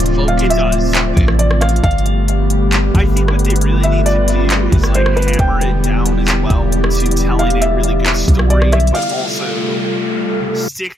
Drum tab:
HH |x-----------x-----x-----x-----------x-----------x-----------x-----------x-----------x---x---x---|x---x---x---x-----------x-----------x-----------x-----------x-----------x-----------x--x--x--x--|x-----------x-----------x-----------x-----------x-----------x-----------x-----------x--x--x--x--|x-----------x-----------x-----------x-----------x-----------x-----------x-----------x--x--x--x--|
CP |------------------------------------------------x-----------------------------------------------|------------------------------------------------x-----------------------------------------------|------------------------------------------------x-----------------------------------------------|------------------------------------------------x-----------------------------------------------|
SD |------------------------------------------------------------------r-----------r-----r-----------|------------------------------------------------------------------------------r-----------------|------------------------------------------------------------------r-----------r-----------------|------------------------------------------------------------------------------r-----------------|
BD |------------------------------------------------------------o-----------------------------------|o-----------------------------------------------------------o-----------------------------------|------------------------------------------------------------o-----------------------------------|o-----------------------------------------------------------o-----------------------------------|

HH |x-----------x-----x-----x-----------x-----------x-----------x-----------x-----------x---x---x---|x---x---x---------------------------------------------------------------------------------------|
CP |------------------------------------------------x-----------------------------------------------|------------------------------------------------------------------------------------------------|
SD |------------------------------------------------------------------r-----------r-----r-----------|------------------------------------------------------------------------------------------------|
BD |------------------------------------------------------------o-----------------------------------|------------------------------------------------------------------------------------------------|